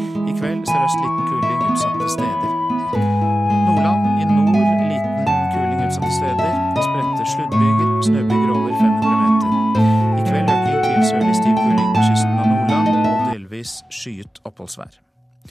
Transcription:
Already playing: E3 E4
0.15 G#3
0.42 E4
0.67 E3 G#5 B5
0.94 E4
1.05 C#6
1.18 B3
1.42 E4 E5
1.61 C#5
1.68 B3
1.80 D#5
1.94 E4
2.00 B4
2.18 B3 C#5 B5
2.43 E4
2.70 B3
2.93 G#2 B4 G#5
3.21 E4
3.50 G#3
3.77 E4 E5
4.04 B3
4.29 G#3
4.47 A5
4.54 B3 E5 G#5
4.78 G#3
5.04 B3
5.26 F#2 F#5 A5
5.53 F#4
5.78 C#3
6.01 F#4 F#5 A5
6.28 C#5
6.39 E5
6.53 C#4
6.76 C#3 D#5 B5
7.02 C#4
7.13 A5
7.28 C#3
7.51 A2 C#5 C#6
7.79 F#4
8.05 A3
8.30 F#4 F#5 B5
8.54 C#4
8.70 A5
8.79 A3
9.02 C#4 A5 C#6
9.27 A3
9.42 B5
9.52 C#4
9.75 A2 C5 A5
10.00 F#4
10.13 G5
10.26 F#3
10.48 F#4 F#5 A5
10.65 F#5
10.72 A4
10.83 G5
10.96 A3
11.01 E5
11.21 F#3 F#5 A5
11.45 A3
11.57 G5
11.70 F#3
11.78 B5
11.94 A2 F#5 A5
12.20 D#4
12.33 G5
12.44 A3
12.69 D#4 F#5 A5
12.86 D#5
12.93 B4
13.04 E5
13.19 B3

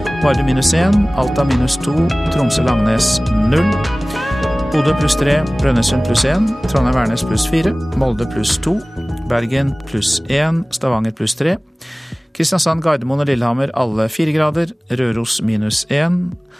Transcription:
Already playing: E3 F#3 B3 D#4 F#4 G#4 F#5 G#5 D#6
0.05 G#5, high bongo, low conga, cabasa
0.22 E2, closed hi-hat, cabasa
0.32 E3 C#4 D#4, kick, closed hi-hat, cabasa
0.36 G#4 F#5
0.51 high bongo, low conga
0.64 E2, cabasa
0.80 high bongo, cabasa
0.93 kick, closed hi-hat, low conga, cabasa
1.10 B1
1.19 E3 D#4, high bongo, cabasa
1.24 G#4 F#5
1.39 closed hi-hat, low conga, cabasa
1.51 E2, kick, clap, closed hi-hat, high bongo, cabasa
1.68 closed hi-hat, cabasa
1.81 low conga, cabasa
1.97 E2, high bongo, cabasa
2.09 D#3 E3 G#4 E5 G#5, kick, closed hi-hat, cabasa
2.26 closed hi-hat, high bongo, low conga
2.39 cabasa
2.55 E2, closed hi-hat, cabasa
2.66 C#3 A3 B3 D#4 A4 C#5 D#5, kick, closed hi-hat, high bongo, low conga, cabasa
2.70 D#5 G#5
2.97 B1, high bongo, cabasa
3.13 low conga, cabasa
3.26 kick, closed hi-hat, cabasa
3.43 F#1, high bongo
3.53 B3 A4 C#5, low conga, cabasa
3.57 C#5 D#5 G#5
3.72 closed hi-hat, high bongo, cabasa
3.84 B1 B4, kick, clap, closed hi-hat, cabasa
4.01 closed hi-hat, low conga, cabasa
4.14 C#5, high bongo, cabasa
4.31 B1, cabasa
4.41 B3 A4 C#5 D#5 A5, kick, closed hi-hat, high bongo, low conga, cabasa
4.59 closed hi-hat
4.72 D#5, cabasa
4.88 B1, closed hi-hat, high bongo, low conga, cabasa
4.98 B3 A4 C#5, kick, closed hi-hat, cabasa
5.02 B3 D#5 G#5
5.17 closed hi-hat, high bongo, cabasa
5.30 B1, low conga, cabasa
5.46 closed hi-hat, cabasa
5.59 kick, closed hi-hat, high bongo, cabasa
5.76 F#1, closed hi-hat, low conga
5.86 B3 A4 C#5, high bongo, cabasa
5.91 D#5 G#5
6.05 closed hi-hat, cabasa
6.17 B1, kick, clap, closed hi-hat, low conga, cabasa
6.34 closed hi-hat, high bongo, cabasa
6.47 cabasa
6.63 B1, closed hi-hat, high bongo, low conga, cabasa
6.74 B3 A4 C#5 D#5 A5, kick, closed hi-hat, cabasa
6.93 closed hi-hat, cabasa
7.05 high bongo, low conga, cabasa
7.21 B1, closed hi-hat, cabasa
7.31 E3 D#4 F#6, kick, cabasa
7.36 G#4 F#5
7.51 cabasa
7.63 E2, high bongo, cabasa
7.80 cabasa
7.92 kick, high bongo, cabasa
8.09 B1
8.19 E3 D#4, cabasa
8.23 G#4 F#5
8.38 high bongo, cabasa
8.50 E2, kick, clap, cabasa
8.67 high bongo, cabasa
8.80 cabasa
8.96 E2, cabasa
9.08 E3 D#4 G#4 G#5, kick, high bongo, cabasa
9.26 cabasa
9.38 high bongo, cabasa
9.55 E2, cabasa
9.64 E3 D#4, kick, cabasa
9.68 G#4 F#5
9.84 high bongo, cabasa
9.96 E2, cabasa
10.13 high bongo, cabasa
10.26 kick, cabasa
10.42 B1
10.52 E3 D#4, high bongo, cabasa
10.56 G#4 F#5
10.71 cabasa
10.84 E2, kick, clap, high bongo, cabasa
11.01 cabasa
11.14 cabasa
11.29 E2, high bongo, cabasa
11.41 E3 D#4 G#4 G#5, kick, cabasa
11.57 high bongo, cabasa
11.72 cabasa
11.88 E2, cabasa

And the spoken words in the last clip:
Vardø minus én, Alta minus to, Tromsø-Langnes null. Bodø pluss tre, Brønnøysund pluss én, Trondheim-Værnes pluss fire, Molde pluss to, Bergen pluss 1, Stavanger pluss 3. Kristiansand, Gardermoen og Lillehammer alle 4 grader, Røros minus 1.